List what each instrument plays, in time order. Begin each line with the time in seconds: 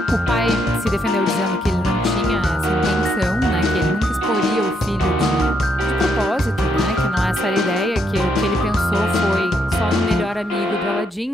0.06 picked electric bass F2, glockenspiel F6, kick, closed hi-hat
0.27 picked electric bass A#1, overdriven electric guitar F3 A#3 D4 F4, kick, closed hi-hat
0.46 overdriven electric guitar F3 A#3 D4 F4, glockenspiel F6, snare, closed hi-hat
0.66 picked electric bass A#2, kick, closed hi-hat
0.86 picked electric bass G1, glockenspiel D6, kick, closed hi-hat
1.06 overdriven electric guitar F3 A#3 D4 F4, glockenspiel A#5, closed hi-hat
1.26 overdriven electric guitar F3 A#3 D4 F4, snare, closed hi-hat
1.37 snare
1.46 closed hi-hat
1.65 picked electric bass F2, kick, closed hi-hat
1.85 picked electric bass A#1, overdriven electric guitar F3 A#3 D4 F4, glockenspiel D6, kick, closed hi-hat
2.04 overdriven electric guitar F3 A#3 D4 F4, glockenspiel D#6, snare, closed hi-hat
2.24 picked electric bass G1, glockenspiel F6, kick, closed hi-hat
2.44 picked electric bass D#2, glockenspiel F#6, kick, closed hi-hat
2.63 overdriven electric guitar D#3 A#3 D#4 F#4, closed hi-hat
2.83 overdriven electric guitar D#3 A#3 D#4 F#4, glockenspiel F#6, snare, closed hi-hat
3.03 glockenspiel A#6, closed hi-hat
3.22 picked electric bass A#1, kick, closed hi-hat
3.27 glockenspiel F#6
3.42 picked electric bass D#2, overdriven electric guitar D#3 A#3 D#4 F#4, kick, closed hi-hat
3.62 overdriven electric guitar D#3 A#3 D#4 F#4, snare, closed hi-hat
3.67 glockenspiel F#6
3.82 picked electric bass D#3, kick, closed hi-hat
4.02 picked electric bass C2, glockenspiel D#6, kick, closed hi-hat
4.22 overdriven electric guitar D#3 A#3 D#4 F#4, glockenspiel C6, closed hi-hat
4.33 snare
4.42 overdriven electric guitar D#3 A#3 D#4 F#4, snare, closed hi-hat
4.62 closed hi-hat
4.81 picked electric bass A#1, kick, closed hi-hat
5.00 picked electric bass D#2, overdriven electric guitar D#3 A#3 D#4 F#4, glockenspiel D6, kick, closed hi-hat
5.20 picked electric bass D2, overdriven electric guitar D#3 A#3 D#4 F#4, glockenspiel D#6, snare, closed hi-hat
5.39 picked electric bass C2, glockenspiel F6, kick, closed hi-hat
5.60 picked electric bass C2, glockenspiel G6, kick, closed hi-hat
5.80 overdriven electric guitar D#3 G3 C4 G4, closed hi-hat
5.99 overdriven electric guitar D#3 G3 C4 G4, glockenspiel G6, snare, closed hi-hat
6.20 closed hi-hat
6.39 picked electric bass G2, kick, closed hi-hat
6.58 picked electric bass C2, overdriven electric guitar D#3 G3 C4 G4, glockenspiel D6, kick, closed hi-hat
6.76 overdriven electric guitar D#3 G3 C4 G4, glockenspiel D#6, snare, closed hi-hat
6.97 picked electric bass C3, glockenspiel F6, kick, closed hi-hat
7.14 picked electric bass A1, glockenspiel G6, kick, closed hi-hat
7.37 overdriven electric guitar D#3 G3 C4 G4, closed hi-hat
7.56 overdriven electric guitar D#3 G3 C4 G4, glockenspiel G6, snare, closed hi-hat
7.76 closed hi-hat
7.96 picked electric bass G2, kick, closed hi-hat
8.15 picked electric bass C2, overdriven electric guitar D#3 G3 C4 G4, kick, closed hi-hat
8.20 glockenspiel C6
8.35 overdriven electric guitar D#3 G3 C4 G4, snare, closed hi-hat
8.42 glockenspiel D6
8.55 picked electric bass A1, kick, closed hi-hat
8.61 glockenspiel D#6
8.74 picked electric bass F2, glockenspiel F6, kick, closed hi-hat
8.93 overdriven electric guitar F3 A3 C4 F4, closed hi-hat
9.13 overdriven electric guitar F3 A3 C4 F4, glockenspiel F6, snare, closed hi-hat
9.24 snare
9.32 glockenspiel F6, closed hi-hat
9.52 picked electric bass C2, glockenspiel F6, kick, closed hi-hat
9.72 picked electric bass F2, overdriven electric guitar F3 A3 C4 F4, kick, closed hi-hat
9.91 overdriven electric guitar F3 A3 C4 F4, snare, closed hi-hat
10.11 picked electric bass F3, kick, closed hi-hat
10.50 overdriven electric guitar F3 A3 C4 F4
10.70 overdriven electric guitar F3 A3 C4 F4